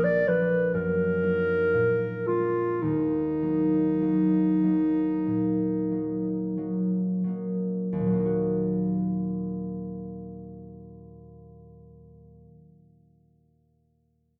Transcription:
Already playing: harp A#1 F3 A#3 D4
0.04 clarinet D5
0.28 harp F3 A#3 D4, clarinet B4
0.74 harp F#2, clarinet A#4
1.22 harp F#3 A#3 D#4
1.74 harp A#2
2.27 harp G#3 A#3 D4, clarinet F4
2.82 harp D#1 D#2, clarinet D#4
3.42 harp F#3 A#3 D#4
4.01 harp F#3 A#3 D#4
4.63 harp F#3 A#3 D#4
5.27 harp A#2
5.91 harp F#3 A#3 D#4
6.57 harp F#3 A#3 D#4
7.24 harp F#3 A#3
7.28 harp D#4
7.93 harp D#2
7.99 harp A#2
8.06 harp F#3
8.13 harp A#3
8.19 harp D#4
8.25 harp F#4

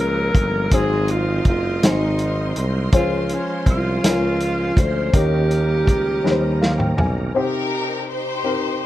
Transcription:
Already playing: tuba C#2, grand piano A#2 G#3 C#4 F4 G#4 A#4 C5, tonewheel organ F3 G#3 A#3 C#4 A#4, string section C#4 F5 A#5
0.00 alto saxophone A#4
0.34 tuba G1, kick, closed hi-hat
0.71 tuba G#1, grand piano G#2 F#3 D#4 G#4 C5, tonewheel organ F#3 C4 D#4, alto saxophone G#4, string section D#5 C6, kick, closed hi-hat
1.08 alto saxophone F4, closed hi-hat
1.45 tuba F#1, alto saxophone F4, kick, closed hi-hat
1.83 tuba G#1, grand piano D#4 F#4 G#4 C5, alto saxophone D#4, snare, closed hi-hat
2.19 closed hi-hat
2.56 tuba C2, closed hi-hat
2.92 tuba C#2, tonewheel organ F3 C#4 C5, grand piano F3 C#4 F4 G#4 C5, string section C#4 F5, alto saxophone F4, kick, closed hi-hat
3.29 closed hi-hat
3.34 alto saxophone C#4
3.66 tuba C2, alto saxophone F4, kick, closed hi-hat
4.03 tuba C#2, grand piano C#4 F4 G#4 A#4, snare, closed hi-hat
4.40 closed hi-hat
4.77 tuba D2, alto saxophone C5, kick, closed hi-hat
5.12 tuba D#2, grand piano D#3 C#4 D#4 G4 A#4, tonewheel organ D#3 G3 A#3 A#4, alto saxophone G4, string section D#5 A#5, kick, closed hi-hat
5.51 closed hi-hat
5.87 tuba C#2, kick, closed hi-hat
6.23 tuba D#2, grand piano G3 C#4 D#4 B4, snare
6.31 grand piano C5
6.61 grand piano F5, snare
6.78 grand piano G5, mid tom
6.97 tuba B1, grand piano G#5, floor tom
7.34 grand piano C3 C4 D#4 G4 C5, string section D#4 G4 A#4
8.11 string section D#4 G4 C5
8.44 grand piano C4 D#4 G4 A#4

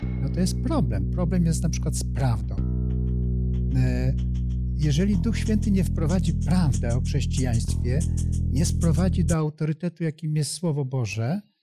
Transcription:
0.02 fingered electric bass B1, shaker
0.35 shaker
0.51 shaker
0.67 shaker
0.99 shaker
1.16 shaker
1.31 shaker
1.62 shaker
1.79 shaker
1.94 shaker
2.26 shaker
2.43 shaker
2.58 fingered electric bass B1, shaker
2.90 shaker
3.07 shaker
3.22 shaker
3.54 shaker
3.70 shaker
3.86 shaker
4.18 shaker
4.34 shaker
4.50 shaker
4.82 shaker
4.98 shaker
5.13 fingered electric bass E1, shaker
5.46 shaker
5.62 shaker
5.77 shaker
6.09 shaker
6.26 shaker
6.41 shaker
6.73 shaker
6.90 shaker
7.05 shaker
7.37 shaker
7.53 shaker
7.68 fingered electric bass E1, shaker
8.01 shaker
8.18 shaker
8.33 shaker
8.65 shaker
8.81 shaker
8.97 shaker
9.29 shaker

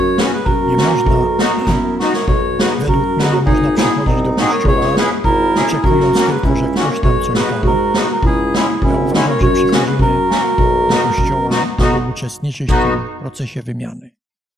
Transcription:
Already playing: tuba F#2, clarinet F#4, melodica C#5
0.18 accordion B3 C#4 F#4, clarinet G#4, melodica B4, snare
0.33 clarinet G#4, melodica B4
0.45 tuba F#2, clarinet F#4, melodica A#4, kick
0.78 accordion A#3 C#4 F#4, snare
1.06 tuba B1, kick
1.39 accordion B3 D#4 F#4, snare
1.66 tuba F#2, clarinet B3, melodica E4, kick, snare
1.99 accordion B3 D#4 F#4, clarinet D#4, melodica F#4, snare
2.14 clarinet A#4, melodica C#5, snare
2.27 tuba B1, clarinet F#4, melodica C#5, kick
2.59 accordion B3 D#4 F#4, clarinet G#4, melodica B4, snare
2.88 tuba F#2, clarinet F#4, melodica A#4, kick
3.19 accordion B3 D#4 F#4, clarinet G#4, melodica B4, snare
3.32 clarinet F#4, melodica A#4
3.46 tuba G#1, clarinet D#4, melodica G#4, kick
3.77 accordion C4 D#4 G#4, clarinet E4, melodica G#4, snare
4.06 tuba C2, clarinet C4, melodica D#4, kick
4.37 accordion C4 D#4 G#4, clarinet D#4, melodica F#4, snare
4.51 clarinet A#4, melodica C#5
4.65 tuba C#2, clarinet G#4, melodica C#5, kick
4.81 snare
4.97 accordion C#4 E4 G#4, clarinet G#4, melodica B4, snare
5.24 tuba G#1, clarinet E4, melodica A#4, kick
5.55 accordion C#4 E4 G#4, snare
5.70 clarinet E4, melodica G#4
5.83 tuba F#2, clarinet F#4, melodica A#4, kick
6.00 snare
6.15 accordion A#3 C#4 F#4, snare
6.29 clarinet G#4, melodica B4
6.43 tuba C#2, clarinet C#4, melodica E4, kick
6.75 accordion A#3 C#4 F#4, clarinet D#4, melodica F#4, snare
6.90 clarinet A#4, melodica C#5
7.03 tuba B1, clarinet F#4, melodica C#5, kick
7.34 accordion B3 D#4 F#4, clarinet G#4, melodica B4, snare
7.63 tuba G#2, clarinet F#4, melodica A#4, kick
7.94 accordion B3 D#4 F#4, clarinet G#4, melodica B4, snare
8.10 clarinet F#4, melodica A#4
8.23 tuba C#2, clarinet E4, melodica G#4, kick
8.54 accordion G#3 C#4 E4, clarinet E4, melodica G#4, snare
8.82 tuba G#1, clarinet C#4, melodica E4, kick
9.13 accordion G#3 C#4 E4, clarinet D#4, melodica F#4, snare
9.28 clarinet A#4, melodica C#5
9.41 tuba F#2, clarinet F#4, melodica C#5, kick
9.71 accordion B3 C#4 F#4, clarinet G#4, melodica B4, snare
9.86 clarinet G#4, melodica B4
9.98 tuba F#2, clarinet F#4, melodica A#4, kick
10.28 accordion A#3 C#4 F#4, snare
10.58 tuba B1, kick
10.90 accordion B3 D#4 F#4, snare
11.18 tuba F#2, kick
11.50 accordion B3 D#4 F#4, snare
11.78 tuba B1, clarinet B3, accordion B3 D#4 F#4, melodica D#5, kick, snare
12.68 tuba B1, clarinet B3, accordion B3 D#4 F#4, melodica D#5, kick, crash

